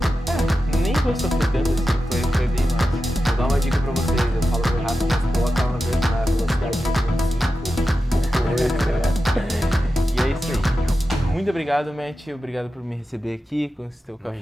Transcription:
<<
  \new Staff \with { instrumentName = "Synth stab" } { \time 4/4 \key c \major \tempo 4 = 130 <e b e'>8. <e b e'>16 r8 <e b e'>16 r8 <e b e'>8 <e b e'>16 r16 <e b e'>16 <e b e'>8 | <e b e'>8. <e b e'>16 r8 <e b e'>16 r8 <e b e'>8 r8 <e b e'>16 r8 | <e b e'>8. <e b e'>16 r8 <e b e'>16 r8 <e b e'>8 <e b e'>16 r16 <e b e'>16 <e b e'>8 | <e b e'>8. <e b e'>16 r8 <e b e'>16 r8 <e b e'>8 <e b e'>16 r16 <e b e'>16 <e b e'>8 |
<e b e'>8. <e b e'>16 r8 <e b e'>16 r8 <e b e'>8 <e b e'>16 r16 <e b e'>16 <e b e'>8 | <e b e'>8. <e b e'>16 r8 <e b e'>16 r8 <e b e'>8 r8 <e b e'>16 r8 | <e b e'>8 r2. r8 | }
  \new Staff \with { instrumentName = "Synth drone" } { \clef bass \time 4/4 \key c \major <e b>1~ | <e b>1~ | <e b>1~ | <e b>1~ |
<e b>1~ | <e b>1 | r1 | }
  \new Staff \with { instrumentName = "Acid bass" } { \clef bass \time 4/4 \key c \major e,16 r16 e,16 e,16 e,16 r16 f,16 r16 e,16 e16 e,,16 r8 a,16 f,16 r16 | e,16 r16 e,16 e,16 e,16 r16 f,16 r16 e,16 e16 e,,16 r8 a,16 f,16 r16 | e,16 r16 e,16 e,16 e,16 r16 f,16 r16 e,16 e16 e,,16 r8 a,16 f,16 r16 | e,16 r16 e,16 e,16 e,16 r16 f,16 r16 e,16 e16 e,,16 r8 a,16 f,16 r16 |
e,16 r16 e,16 e,16 e,16 r16 f,16 r16 e,16 e16 e,,16 r8 a,16 f,16 r16 | e,16 r16 e,16 e,16 e,16 r16 f,16 r16 e,16 e16 e16 e,,16 b,16 d,16 e16 r16 | e,8 r2. r8 | }
  \new Staff \with { instrumentName = "Sub bass" } { \clef bass \time 4/4 \key c \major r16 e,,16 r16 e,,16 r8 e,,16 e,,16 r16 e,,16 r16 e,,16 r8 e,,16 e,,16 | r16 e,,16 r16 e,,16 r8 e,,16 e,,16 r16 e,,16 r16 e,,16 r8 e,,16 e,,16 | r16 e,,16 r16 e,,16 r8 e,,16 e,,16 r16 e,,16 r16 e,,16 r8 e,,16 e,,16 | r16 e,,16 r16 e,,16 r8 e,,16 e,,16 r16 e,,16 r16 e,,16 r8 e,,16 e,,16 |
r16 e,,16 r16 e,,16 r8 e,,16 e,,16 r16 e,,16 r16 e,,16 r8 e,,16 e,,16 | r16 e,,16 r16 e,,16 r8 e,,16 e,,16 r16 e,,16 r16 e,,16 r8 e,,16 e,,16 | e,,8 r2. r8 | }
  \new DrumStaff \with { instrumentName = "Drums" } \drummode { \time 4/4 <hc hh bd toml>8 <hho cymr>16 <hh toml>16 <hc hh bd>8 <hho cymr toml>16 hh16 <hc hh bd>16 toml16 <hho cymr>16 hh16 <hc hh bd toml>8 <hho cymr>16 <hh toml>16 | <hc hh bd>8 <hho cymr toml>16 hh16 <hc hh bd>16 toml16 <hho cymr>16 hh16 <hc hh bd toml>8 <hho cymr>16 <hh toml>16 <hc hh bd>8 <hho cymr toml>16 hh16 | <hc hh bd>8 <hho cymr toml>16 hh16 <hc hh bd>16 toml16 <hho cymr>16 hh16 <hc hh bd toml>8 <hho cymr>16 <hh toml>16 <hc hh bd>8 <hho cymr toml>16 hh16 | <hc hh bd>16 toml16 <hho cymr>16 hh16 <hc hh bd toml>8 <hho cymr>16 <hh toml>16 <hc hh bd>8 <hho cymr toml>16 hh16 <hc hh bd>16 toml16 <hho cymr>16 hh16 |
<hc hh bd toml>8 <hho cymr>16 <hh toml>16 <hc hh bd>8 <hho cymr toml>16 hh16 <hc hh bd>16 toml16 <hho cymr>16 hh16 <hc hh bd toml>8 <hho cymr>16 <hh toml>16 | <hc hh bd>8 <hho cymr toml>16 hh16 <hc hh bd>16 toml16 <hho cymr>16 hh16 <hc hh bd toml>8 <hho cymr>16 <hh toml>16 <hc hh bd>8 <hho cymr toml>16 hh16 | <hc sn tomfh>4 r4 r4 r4 | }
>>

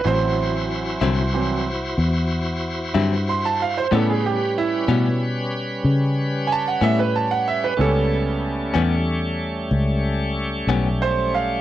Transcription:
<<
  \new Staff \with { instrumentName = "Upright piano" } { \time 12/8 \key a \dorian \tempo 4. = 62 c''2. r2 c'''16 a''16 f''16 c''16 | a'16 gis'16 g'8 e'4 r2 <gis'' a''>16 fis''16 e''16 b'16 a''16 fis''16 e''16 b'16 | <cis' a'>2. r2 c''8 f''8 | }
  \new Staff \with { instrumentName = "Upright piano" } { \clef bass \time 12/8 \key a \dorian <e fis c'>2 <e fis c'>8 r2. r8 | <cis g b>8 r1 r4. | <cis g b>4. r1 r8 | }
  \new Staff \with { instrumentName = "Tonewheel organ" } { \time 12/8 \key a \dorian <e' fis' c''>1. | <g cis' b'>1. | <g a cis'>1. | }
  \new Staff \with { instrumentName = "Clean electric guitar" } { \time 12/8 \key a \dorian r4. <d fis c' e'>8 r2 r8 <d fis c' e'>8 r4 | <a, g b cis'>8 r4 <a, g b cis'>8 r2 r8 <a, g b cis'>8 r4 | r4. <a, g b cis'>8 r2 r8 <a, g b cis'>8 r4 | }
  \new Staff \with { instrumentName = "Fingered electric bass" } { \clef bass \time 12/8 \key a \dorian a,,4. c,4. e,4. g,4. | a,4. b,4. cis4. a,4. | cis,4. e,4. cis,4. b,,4. | }
>>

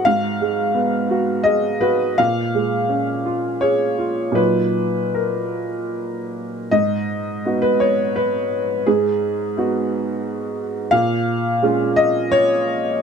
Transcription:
\new Staff \with { instrumentName = "Upright piano" } { \time 3/4 \key gis \dorian \tempo 4 = 84 << { eis''2 dis''8 b'8 | eis''2 cis''4 | b'4 ais'4 r4 | dis''4~ dis''16 b'16 cis''8 b'4 |
gis'2~ gis'8 r8 | eis''4. dis''8 cis''4 | } \\ { <gis, fis'>8 gis8 b8 fis'8 gis'8 fis'8 | ais,8 gis8 cis'8 eis'8 gis'8 eis'8 | <ais, fis dis' eis'>2. | gis,4 <b dis' fis'>2 |
gis,4 <b dis' fis'>2 | ais,4 <gis cis' eis'>2 | } >> }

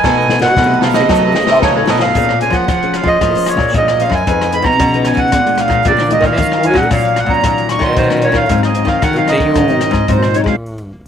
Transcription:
<<
  \new Staff \with { instrumentName = "Accordion" } { \time 4/4 \key bes \minor \tempo 4 = 114 aes''8. fis''8. f''16 dis''4~ dis''16 cis''8 dis''16 f''16~ | f''8 aes''16 ges''8. f''16 ees''8. des''8 ees''8 f''16 aes''16~ | aes''8 ces'''16 bes''8. aes''16 ges''8. f''8 d''8 ees''16 f''16~ | f''8 aes''16 ges''16 f''8 ges''16 bes''8. des'''16 c'''16 c''8 des''16 f''16~ |
f''16 ees''8 f''16 ges''16 f''16 ees''4. c''8 des''16 f''16 | }
  \new Staff \with { instrumentName = "Cavaquinho" } { \time 4/4 \key bes \minor <dis' a' b' dis''>16 <a' b' dis''>16 r8. <a' b' dis''>16 <dis' a' b' dis''>16 <a' b' dis''>16 <dis' a' b' dis''>16 <a' b' dis''>16 r16 <a' b' dis''>16 <dis' a' b' dis''>16 <a' b' dis''>16 <dis' a' b' dis''>16 <a' b' dis''>16 | r1 | r1 | r1 |
r1 | }
  \new Staff \with { instrumentName = "Nylon-string guitar" } { \time 4/4 \key bes \minor << { <dis' a' cis''>8 <dis' a' cis''>8 <dis' a' cis''>8 r16 <dis' a' cis''>16 <dis' a' cis''>8. <dis' a' cis''>8 <dis' a' cis''>8. | <des' aes' c''>16 r16 <des' aes' c''>8. <des' aes' c''>8 <des' aes' c''>8 <des' aes' c''>8. <des' aes' c''>8 <des' aes' c''>16 r16 | <ees' aes' ces''>8 <ees' aes' ces''>8 r16 <ees' aes' ces''>8. <aes d' f'>16 <aes d' f'>8. <aes d' f'>16 r16 <aes d' f'>16 r16 | <ges des' f'>8. <ges des' f'>16 <ges des' f'>8 r16 <ges des' f'>8. <ges des' f'>8. <ges des' f'>8. |
<ges c' ees'>8 <ges c' ees'>8 r16 <ges c' ees'>4 <ges c' ees'>8. <ges c' ees'>16 r16 <ges c' ees'>8 | } \\ { b4 fis4 b4 fis4 | bes4 f4 bes4 f4 | f4 f4 bes,4 f4 | ees4 bes,4 ees4 bes,4 |
aes,4 ees4 aes,4 ees4 | } >> }
  \new Staff \with { instrumentName = "Nylon-string guitar" } { \clef bass \time 4/4 \key bes \minor b,8. b,16 b,4 fis8 r8 cis8 b,8 | bes,8. f16 f8. f16 f8. bes,16 bes,8. ges,16 | f,8. ces16 ces8. ces16 bes,8. bes,16 bes,8. bes,16 | ees8. bes,16 bes,8. bes,16 bes,8. ees16 ees8. ees16 |
aes,8. ees16 ees8. ees16 ees8. aes,16 aes,8. aes16 | }
  \new DrumStaff \with { instrumentName = "Drums" } \drummode { \time 4/4 <bd sn>8 sn16 sn16 <bd sn>8 sn16 sn16 <bd sn>8 sn16 sn16 <bd sn>8 sn16 sn16 | <hh bd>16 ss16 hh16 <hh bd ss>16 <hh bd ss>16 hh16 <hh ss>16 bd16 <hh bd ss>16 hh16 <hh ss>16 <hh bd ss>16 <hh bd>16 <hh ss>16 hh16 <hh bd ss>16 | <hh bd>16 <hh ss>16 hh16 <bd ss>16 <hh bd ss>16 hh16 <hh ss>16 <hh bd>16 <hh bd ss>16 hh16 <hh ss>16 <hh bd ss>16 <hh bd>16 ss16 hh16 <bd ss>16 | <hh bd>16 ss16 hh16 <hh bd ss>16 <hh bd ss>16 hh16 <hh ss>16 bd16 <hh bd ss>16 hh16 <hh ss>16 <hh bd ss>16 <hh bd>16 <hh ss>16 hh16 <hh bd ss>16 |
<hh bd>16 <hh ss>16 hh16 <bd ss>16 <hh bd ss>16 hh16 <hh ss>16 <hh bd>16 <hh bd ss>16 hh16 <hh ss>16 <hh bd ss>16 <hh bd>16 ss16 hh16 <bd ss>16 | }
>>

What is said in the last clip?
Então ele tem uma referência bem legal para mim, assim, nesse sentido. E para divulgar minhas coisas, é, eu tenho um, um,